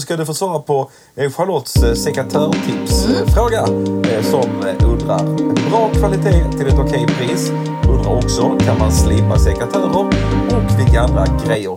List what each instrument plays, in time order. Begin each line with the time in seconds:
1.76 analog synth pad G#2 C4 G4 D5 A#5, fm electric piano G3 C4 D4 A#4, kick, closed hi-hat
1.96 closed hi-hat
2.14 closed hi-hat
2.33 fm electric piano G3 C4 D4 A#4, closed hi-hat
2.53 snare, closed hi-hat
2.72 closed hi-hat
2.90 fm electric piano G3 C4 D4 A#4, kick, closed hi-hat
3.10 closed hi-hat
3.28 kick, closed hi-hat
3.48 closed hi-hat
3.65 fm electric piano G3 C4 D4 A#4, closed hi-hat
3.86 closed hi-hat
4.04 snare, closed hi-hat
4.23 fm electric piano G3 C4 D4 A#4, closed hi-hat
4.42 closed hi-hat
4.62 closed hi-hat
4.80 fm electric piano D#3 C4 D4 A#4, analog synth pad D#3, kick, closed hi-hat
5.00 closed hi-hat
5.19 closed hi-hat
5.37 fm electric piano D#3 C4 D4 A#4, closed hi-hat
5.57 snare, closed hi-hat
5.76 closed hi-hat
5.93 fm electric piano D#3 C4 D4 A#4, kick, closed hi-hat
6.14 closed hi-hat
6.32 kick, closed hi-hat
6.52 closed hi-hat
6.69 fm electric piano D#3 C4 D4 A#4, kick, closed hi-hat
6.90 closed hi-hat
7.08 snare, closed hi-hat
7.27 fm electric piano D#3 C4 D4 A#4, closed hi-hat
7.46 closed hi-hat
7.66 closed hi-hat
7.83 fingered electric bass G#1, fm electric piano G3 C4 D4 A#4, analog synth pad G4 D5, kick, closed hi-hat
8.03 closed hi-hat
8.22 closed hi-hat
8.40 fm electric piano G3 C4 D4 A#4, closed hi-hat
8.60 fingered electric bass G#2, snare, closed hi-hat
8.78 fingered electric bass D#2, closed hi-hat
8.97 fm electric piano G3 C4 D4 A#4, kick, closed hi-hat
9.16 fingered electric bass G#2, closed hi-hat
9.35 fingered electric bass D#2, kick, closed hi-hat
9.55 closed hi-hat
9.73 fm electric piano G3 C4 D4 A#4, closed hi-hat
9.93 muted fingered electric bass stroke, closed hi-hat
10.11 fingered electric bass G#1, snare, closed hi-hat
10.31 fm electric piano G3 C4 D4 A#4, closed hi-hat
10.50 fingered electric bass G#1, closed hi-hat
10.69 fingered electric bass G#2, closed hi-hat
10.87 fingered electric bass C2, fm electric piano D#3 C4 D4 A#4, analog synth pad D#3 C4, kick, closed hi-hat
11.07 closed hi-hat
11.26 closed hi-hat
11.44 fm electric piano D#3 C4 D4 A#4, muted fingered electric bass stroke, closed hi-hat